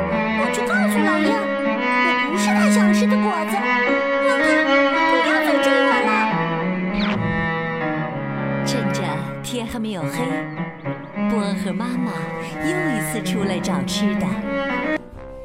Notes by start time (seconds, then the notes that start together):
Already playing: E2
0.12 A3
0.43 B3
0.70 G#3
0.97 D#4
1.24 C#4
1.65 A3
1.78 B3
2.30 G#3
3.07 G#3
3.48 A3
3.60 B3
3.86 C#4
4.39 D#4
4.66 C#4
4.94 E4
5.24 D#4
5.50 C#4
5.91 B3
6.05 A3
6.31 E3
6.62 F#3
6.90 G#3
7.17 E3
7.80 D#3
8.12 C#2 C#3
10.00 C#3
10.13 E3
10.29 D#3
10.57 E3
10.85 C#3
11.14 G#3
11.39 F#3
11.96 E3
12.53 D#3
13.22 F#3
13.36 C#2
13.62 F#3
13.90 G#3
14.17 F#3
14.31 A3
14.44 C#4
14.69 B3
14.83 D#4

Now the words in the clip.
我去告诉老鹰，我不是他想吃的果子，让他不要再追我了。”趁着天还没有黑，波儿和妈妈又一次出来找吃的。